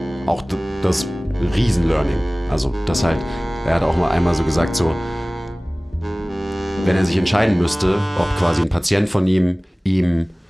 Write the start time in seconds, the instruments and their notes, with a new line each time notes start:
Already playing: upright bass C2, baritone saxophone F2, grand piano G3 A#3 D4 D#4 F4
0.49 baritone saxophone G2
0.69 upright bass D2
0.97 upright bass A#1, grand piano C4 D#4 F4 G4
1.25 upright bass G1
1.34 baritone saxophone F2
2.72 baritone saxophone G#2
2.91 upright bass F1, grand piano G#3 A#3 C4 D#4
2.95 baritone saxophone A#2, grand piano G4
3.80 baritone saxophone C3
4.52 upright bass A#1, grand piano G#3 A#3
4.58 grand piano C4 D4
4.62 baritone saxophone A#2, grand piano F4
5.66 upright bass D2
5.93 upright bass E2
6.02 baritone saxophone G#2
6.19 upright bass D#2
6.29 baritone saxophone G2
6.77 grand piano G3 A#3 D4 G4
6.81 grand piano F4
7.09 baritone saxophone F2
7.66 baritone saxophone D3
7.85 upright bass G2